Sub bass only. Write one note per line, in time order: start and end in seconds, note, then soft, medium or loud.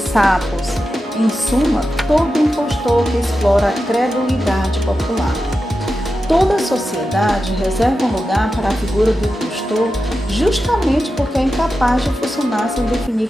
0.06 0.22 F1 medium
0.23 0.39 F1 medium
0.41 0.78 F1 loud
0.76 0.85 A#1 medium
1.47 1.63 F1 medium
1.65 1.81 F1 medium
1.82 2.16 F1 loud
2.70 2.79 F#1 loud
2.88 3.04 F#2 medium
3.06 3.22 C#2 medium
3.23 3.60 C#2 loud
3.59 3.67 F#1 medium
4.29 4.45 F#2 medium
4.47 4.63 C#2 medium
4.64 4.98 C#2 loud
5.17 5.33 C#2 medium
5.35 5.44 D#1 medium
5.44 5.52 F#1 medium
5.53 5.61 G#1 loud
5.70 5.86 G#2 medium
5.88 6.04 D#1 medium
6.06 6.42 D#1 loud
6.41 6.50 G#1 medium
7.12 7.28 G#2 medium
7.29 7.45 D#1 medium
7.47 7.81 D#1 loud
8.35 8.44 C#2 loud
8.53 8.69 G#1 medium
8.70 8.87 G#1 medium
8.88 9.25 G#1 loud
9.23 9.32 C#2 medium
9.94 10.10 G#1 medium
10.12 10.28 G#1 medium
10.29 10.46 G#1 loud
10.47 10.63 G#1 loud
10.65 10.99 B1 loud
11.17 11.26 A#1 loud
11.35 11.51 F1 medium
11.53 11.69 F1 medium
11.71 12.07 F1 loud
12.06 12.14 A#1 medium
12.76 12.92 F1 medium
12.94 13.07 F1 medium